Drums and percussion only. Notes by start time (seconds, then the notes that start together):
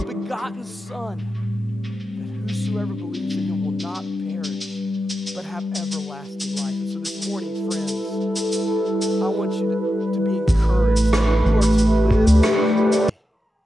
0.04 cabasa
0.54 cabasa
0.69 cabasa
1.19 cabasa
1.35 cabasa
1.84 cabasa
2.00 cabasa
2.48 cabasa
2.65 cabasa
3.14 cabasa
3.30 cabasa
3.80 cabasa
3.95 cabasa
4.44 cabasa
4.61 cabasa
5.10 cabasa
5.27 cabasa
5.75 cabasa
5.92 cabasa
6.40 cabasa
6.57 cabasa
7.05 cabasa
7.22 cabasa
7.71 cabasa
7.88 cabasa
8.36 cabasa
8.52 cabasa
9.02 cabasa
10.48 kick, cabasa
10.97 cabasa
11.13 cross-stick, cabasa
11.62 cabasa
11.78 cabasa
12.11 kick
12.28 cabasa
12.43 cross-stick, cabasa
12.92 cabasa